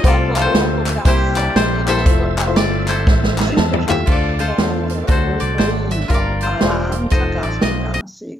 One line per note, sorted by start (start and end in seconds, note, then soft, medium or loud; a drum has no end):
0.00 0.47 C2 loud
0.00 0.82 C3 medium
0.00 1.02 F3 medium
0.00 1.02 A3 medium
0.00 0.28 A3 medium
0.00 1.02 C4 medium
0.00 0.28 C4 medium
0.00 1.07 G4 medium
0.00 0.10 G#4 medium
0.00 0.13 A#4 medium
0.00 0.12 C#5 loud
0.00 0.12 D#5 medium
0.00 0.48 F5 loud
0.00 kick loud
0.04 0.28 F4 medium
0.04 0.35 F4 medium
0.04 0.38 A4 medium
0.04 0.28 C5 medium
0.04 1.36 D5 medium
0.04 closed hi-hat loud
0.08 1.05 A4 medium
0.35 1.13 F4 medium
0.35 1.88 A4 medium
0.35 snare soft
0.35 clap loud
0.35 closed hi-hat medium
0.41 0.96 A3 medium
0.41 0.96 C4 medium
0.41 0.96 F4 medium
0.41 1.06 C5 medium
0.46 0.50 A#4 medium
0.52 0.97 D2 medium
0.52 1.00 C5 loud
0.52 snare loud
0.52 closed hi-hat medium
0.86 clap medium
0.86 closed hi-hat medium
1.04 1.48 C2 loud
1.04 1.83 C3 medium
1.04 2.04 G3 medium
1.04 1.68 A#3 medium
1.04 2.04 C4 medium
1.04 2.04 E4 medium
1.04 1.68 E4 medium
1.04 2.88 E4 medium
1.04 1.68 G4 medium
1.04 3.11 G4 medium
1.04 2.04 A#4 medium
1.04 1.56 C5 medium
1.04 1.69 C5 loud
1.04 kick loud
1.04 closed hi-hat loud
1.36 2.56 D5 medium
1.36 clap loud
1.36 closed hi-hat medium
1.56 2.07 A#1 loud
1.56 1.89 C5 medium
1.56 snare loud
1.56 closed hi-hat medium
1.86 1.96 A#3 medium
1.86 1.96 E4 medium
1.86 1.97 G4 medium
1.86 2.89 A4 medium
1.86 1.97 C5 medium
1.86 2.88 C5 medium
1.86 3.38 E5 loud
1.86 clap medium
1.86 closed hi-hat medium
1.97 snare soft
2.05 2.56 F1 loud
2.05 4.04 F3 medium
2.05 2.29 A3 medium
2.05 4.04 C4 medium
2.05 2.30 E4 medium
2.05 2.30 F4 medium
2.05 4.04 A4 medium
2.05 2.30 C5 medium
2.05 4.04 E5 medium
2.05 kick loud
2.05 closed hi-hat loud
2.38 snare soft
2.38 clap loud
2.38 closed hi-hat medium
2.46 2.98 A3 medium
2.46 2.98 E4 medium
2.46 2.98 F4 medium
2.46 2.98 C5 medium
2.56 3.07 G1 medium
2.56 4.11 D5 medium
2.56 snare loud
2.56 closed hi-hat medium
2.88 4.12 E4 medium
2.88 4.08 A4 soft
2.88 4.40 C5 medium
2.88 clap medium
2.88 closed hi-hat medium
3.07 3.50 A1 loud
3.07 kick loud
3.07 snare medium
3.24 snare medium
3.38 snare medium
3.38 clap loud
3.57 3.85 E2 loud
3.57 3.86 A5 medium
3.57 snare medium
3.73 floor tom medium
3.88 4.05 D#2 medium
3.88 3.98 A3 medium
3.88 3.98 E4 medium
3.88 3.99 F4 medium
3.88 3.99 G4 loud
3.88 4.12 E5 medium
3.88 4.07 F5 medium
3.88 clap loud
3.88 floor tom medium
4.06 4.51 D2 medium
4.06 4.87 D3 medium
4.06 4.40 A3 medium
4.06 5.06 C4 soft
4.06 4.40 D4 medium
4.06 5.07 D4 soft
4.06 4.39 F4 medium
4.06 5.08 F4 medium
4.06 4.40 F4 medium
4.06 4.16 G4 soft
4.06 4.39 A4 medium
4.06 4.41 C5 medium
4.06 kick medium
4.06 crash medium
4.12 5.06 A4 medium
4.12 5.40 D5 medium
4.39 5.13 F4 medium
4.39 5.09 A4 soft
4.39 5.11 C5 medium
4.39 snare soft
4.39 closed hi-hat medium
4.58 5.02 E2 medium
4.58 5.06 A3 medium
4.58 5.07 D4 medium
4.58 5.10 F4 medium
4.58 5.10 A4 medium
4.58 snare loud
4.58 closed hi-hat medium
4.89 closed hi-hat medium
5.07 5.36 D2 medium
5.07 5.87 D3 medium
5.07 6.08 F#3 medium
5.07 5.95 A3 medium
5.07 6.08 C4 soft
5.07 6.08 D4 medium
5.07 5.95 D4 medium
5.07 6.14 F#4 medium
5.07 5.95 F#4 medium
5.07 6.08 A4 medium
5.07 6.17 A4 medium
5.07 5.96 C5 medium
5.07 5.58 C5 medium
5.07 kick loud
5.07 closed hi-hat medium
5.40 5.58 C2 medium
5.40 6.14 D5 medium
5.40 closed hi-hat medium
5.58 6.03 G#1 medium
5.58 5.67 C5 medium
5.58 snare loud
5.58 closed hi-hat medium
5.91 6.14 E5 medium
5.91 closed hi-hat medium
6.00 snare soft
6.08 6.53 G1 medium
6.08 6.89 G2 medium
6.08 7.10 F3 medium
6.08 6.42 G3 medium
6.08 7.10 A#3 medium
6.08 7.10 D4 soft
6.08 6.42 D4 medium
6.08 6.43 F4 medium
6.08 7.09 G4 medium
6.08 6.43 A#4 medium
6.08 7.19 A#4 medium
6.08 kick medium
6.08 closed hi-hat medium
6.14 7.18 D5 medium
6.41 8.01 F4 soft
6.41 7.13 C5 medium
6.41 closed hi-hat medium
6.61 7.05 E1 medium
6.61 7.12 G3 medium
6.61 7.12 D4 medium
6.61 7.12 F4 medium
6.61 7.12 C5 medium
6.61 snare medium
6.61 closed hi-hat medium
6.92 closed hi-hat medium
7.10 7.39 F1 medium
7.10 8.01 F3 medium
7.10 7.98 A3 medium
7.10 8.01 C4 medium
7.10 8.01 D#4 soft
7.10 7.98 D#4 medium
7.10 7.99 F4 medium
7.10 8.01 A4 medium
7.10 8.01 C5 medium
7.10 7.99 C5 medium
7.10 7.49 D#5 medium
7.10 kick loud
7.10 closed hi-hat medium
7.43 7.60 A1 medium
7.43 7.68 D5 medium
7.43 closed hi-hat medium
7.61 8.01 B1 medium
7.61 7.93 D#5 medium
7.61 snare loud
7.61 closed hi-hat medium
7.94 8.01 D#5 medium
7.94 closed hi-hat medium